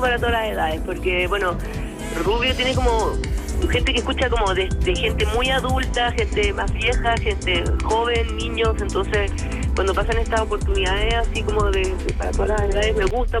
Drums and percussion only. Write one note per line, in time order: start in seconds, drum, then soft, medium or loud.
0.04 muted conga soft
0.04 djembe slap loud
0.04 high conga medium
0.04 cabasa medium
0.17 djembe tone medium
0.17 low conga medium
0.17 cabasa soft
0.28 high conga medium
0.28 djembe bass loud
0.28 cabasa soft
0.42 muted conga soft
0.52 high conga medium
0.52 djembe tone medium
0.52 cabasa medium
0.67 cabasa soft
0.77 muted conga medium
0.77 djembe tone medium
0.77 cabasa soft
0.92 low conga medium
0.92 cabasa soft
1.03 cabasa medium
1.16 high conga medium
1.16 djembe tone medium
1.16 cabasa soft
1.27 muted conga soft
1.27 cabasa soft
1.41 djembe slap medium
1.41 djembe tone medium
1.41 cabasa soft
1.51 high conga medium
1.51 low conga loud
1.51 cabasa medium
1.65 djembe slap medium
1.65 muted conga medium
1.65 cabasa soft
1.76 high conga medium
1.76 djembe tone medium
1.76 low conga medium
1.76 cabasa soft
1.90 cabasa soft
2.01 muted conga soft
2.01 djembe tone medium
2.01 cabasa medium
2.15 cabasa soft
2.26 cabasa soft
2.39 muted conga soft
2.39 djembe tone medium
2.39 low conga medium
2.49 djembe bass medium
2.49 cabasa medium
2.64 djembe tone medium
2.64 high conga medium
2.74 kick loud
2.74 closed hi-hat medium
2.74 crash loud
2.74 cabasa medium
2.88 closed hi-hat soft
2.88 cabasa soft
2.99 open hi-hat medium
2.99 djembe tone medium
2.99 cabasa medium
3.13 cabasa soft
3.24 finger snap loud
3.24 kick loud
3.24 closed hi-hat medium
3.24 djembe tone medium
3.24 cabasa medium
3.38 closed hi-hat soft
3.38 djembe slap medium
3.38 cabasa soft
3.48 open hi-hat medium
3.48 cabasa medium
3.62 closed hi-hat soft
3.62 djembe slap medium
3.62 djembe tone medium
3.62 cabasa soft
3.73 kick loud
3.73 closed hi-hat medium
3.73 cabasa medium
3.87 finger snap medium
3.87 closed hi-hat soft
3.87 djembe tone medium
3.97 open hi-hat medium
3.97 djembe slap loud
3.97 cabasa medium
4.12 cabasa soft
4.21 finger snap loud
4.21 kick loud
4.21 closed hi-hat medium
4.21 djembe tone medium
4.21 djembe bass loud
4.21 cabasa medium
4.36 closed hi-hat soft
4.45 open hi-hat medium
4.45 djembe tone medium
4.45 cabasa medium
4.61 cabasa soft
4.71 kick loud
4.71 closed hi-hat medium
4.71 cabasa medium
4.84 closed hi-hat soft
4.84 djembe tone medium
4.84 cabasa soft
4.95 open hi-hat medium
4.95 cabasa medium
5.09 djembe tone loud
5.09 cabasa soft
5.20 finger snap loud
5.20 kick loud
5.20 closed hi-hat medium
5.20 cabasa medium
5.34 closed hi-hat soft
5.34 djembe slap medium
5.34 cabasa soft
5.44 open hi-hat medium
5.44 djembe tone medium
5.44 cabasa medium
5.59 closed hi-hat soft
5.59 djembe slap medium
5.59 cabasa soft
5.69 kick loud
5.69 closed hi-hat medium
5.69 djembe tone medium
5.69 cabasa medium
5.83 finger snap medium
5.83 closed hi-hat soft
5.94 open hi-hat medium
5.94 cabasa loud
6.07 kick medium
6.07 djembe tone medium
6.07 cabasa soft
6.18 finger snap loud
6.18 kick loud
6.18 closed hi-hat medium
6.18 cabasa medium
6.32 closed hi-hat soft
6.32 djembe tone loud
6.43 open hi-hat medium
6.43 djembe bass medium
6.43 cabasa loud
6.57 cabasa soft
6.67 kick loud
6.67 closed hi-hat medium
6.67 djembe tone medium
6.67 cabasa medium
6.82 closed hi-hat soft
6.82 cabasa soft
6.92 open hi-hat medium
6.92 djembe tone medium
6.92 cabasa loud
7.06 cabasa soft
7.17 finger snap loud
7.17 kick loud
7.17 closed hi-hat medium
7.17 cabasa medium
7.30 closed hi-hat soft
7.30 djembe slap medium
7.30 djembe tone medium
7.30 cabasa soft
7.42 open hi-hat medium
7.42 cabasa loud
7.55 closed hi-hat soft
7.55 djembe slap medium
7.55 djembe tone loud
7.55 cabasa soft
7.66 kick loud
7.66 closed hi-hat medium
7.66 cabasa medium
7.80 finger snap medium
7.80 closed hi-hat soft
7.90 open hi-hat medium
7.90 djembe slap loud
7.90 djembe tone medium
7.90 cabasa loud
8.05 cabasa soft
8.15 finger snap loud
8.15 kick loud
8.15 closed hi-hat medium
8.15 djembe tone loud
8.15 djembe bass medium
8.15 cabasa medium
8.29 closed hi-hat soft
8.40 open hi-hat medium
8.40 cabasa loud
8.53 djembe tone medium
8.53 cabasa soft
8.65 kick loud
8.65 closed hi-hat medium
8.65 cabasa medium
8.79 closed hi-hat soft
8.79 djembe tone loud
8.79 cabasa soft
8.89 open hi-hat medium
8.89 cabasa medium
9.03 cabasa soft
9.14 finger snap loud
9.14 kick loud
9.14 closed hi-hat medium
9.14 djembe tone medium
9.14 cabasa medium
9.27 closed hi-hat soft
9.27 djembe slap medium
9.27 cabasa soft
9.38 open hi-hat medium
9.38 djembe tone medium
9.38 cabasa loud
9.52 closed hi-hat soft
9.52 djembe slap medium
9.52 cabasa soft
9.63 kick loud
9.63 closed hi-hat medium
9.63 cabasa medium
9.76 finger snap medium
9.76 closed hi-hat soft
9.76 djembe tone medium
9.87 open hi-hat medium
9.87 cabasa medium
10.01 kick medium
10.01 djembe tone medium
10.01 cabasa soft
10.12 finger snap loud
10.12 kick loud
10.12 closed hi-hat medium
10.12 cabasa medium
10.26 closed hi-hat soft
10.36 open hi-hat medium
10.36 djembe tone medium
10.36 djembe bass medium
10.36 cabasa loud
10.51 cabasa soft
10.61 kick loud
10.61 closed hi-hat medium
10.61 cabasa medium
10.75 closed hi-hat soft
10.75 cabasa soft
10.86 open hi-hat medium
10.86 djembe tone medium
10.86 cabasa medium
11.00 cabasa soft
11.10 finger snap loud
11.10 kick loud
11.10 closed hi-hat medium
11.10 djembe tone medium
11.10 cabasa medium
11.24 closed hi-hat soft
11.24 djembe slap medium
11.24 cabasa soft
11.35 open hi-hat medium
11.35 cabasa medium
11.48 closed hi-hat soft
11.48 djembe slap medium
11.48 djembe tone medium
11.48 cabasa soft
11.60 kick loud
11.60 closed hi-hat medium
11.60 cabasa medium
11.72 finger snap medium
11.72 closed hi-hat soft
11.72 djembe tone medium
11.84 open hi-hat medium
11.84 djembe slap loud
11.84 cabasa loud
11.98 cabasa soft
12.08 finger snap loud
12.08 kick loud
12.08 closed hi-hat medium
12.08 djembe tone medium
12.08 djembe bass loud
12.08 cabasa medium
12.22 closed hi-hat soft
12.33 open hi-hat medium
12.33 djembe tone medium
12.33 cabasa medium
12.47 cabasa soft
12.58 kick loud
12.58 closed hi-hat medium
12.58 cabasa soft
12.72 closed hi-hat soft
12.72 djembe tone medium
12.72 cabasa soft
12.83 open hi-hat medium
12.83 cabasa medium
12.97 djembe tone medium
12.97 cabasa soft
13.07 finger snap loud
13.07 kick loud
13.07 closed hi-hat medium
13.07 cabasa soft